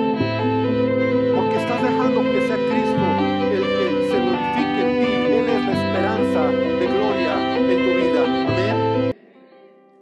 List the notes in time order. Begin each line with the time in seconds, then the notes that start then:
Already playing: A2 A3 C4 A4 B4
0.16 A2 C4 E4
0.39 A4
0.43 C4
0.63 B4
0.68 A3
0.87 B4 C5
1.11 C4 B4
1.33 A3 A4
1.56 E4
1.78 C4 A4
2.02 A3 B4
2.26 B4 C5
2.48 C4 B4
2.71 A3 A4
2.95 G2 D4
3.19 D4 G4
3.40 B4
3.62 D5
3.67 B4
3.87 D4 B4
4.11 B3 G4
4.34 B3 D4
4.58 D4 G4
4.80 B3 B4
5.03 B4 D5
5.25 D4 B4
5.48 B3 G4
5.73 G2 C4 E4
5.96 E4 G4
6.17 C4 B4
6.41 B4 C5
6.65 E4 B4
6.86 C4 G4
7.10 E4
7.31 E4 G4
7.55 C4 B4
7.78 B4 C5
8.00 E4 B4
8.25 C4 G4
8.47 A2 E4
8.51 C4
8.71 E4 A4
8.94 C4 B4